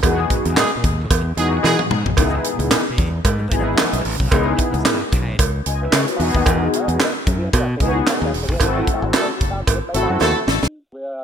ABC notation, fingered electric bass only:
X:1
M:4/4
L:1/16
Q:"Swing 16ths" 1/4=112
K:C#m
V:1 name="Fingered electric bass" clef=bass
E,,2 z E,, z2 D,,2 E,,2 E,,2 E, z G,, B,,, | C,,2 z C,, z2 E,,2 G,,2 G,,,2 z B,,, A,,, B,,, | C,,2 z C,, z2 B,,,2 C,,2 C,,2 C, z E,, D,, | E,,2 z E,, z2 F,,2 B,,2 C,,2 z D,, E,,, F,,, |
G,,,2 z G,,, z2 F,,,2 G,,, z G,,, F,, D,, z A,,, ^B,,, |]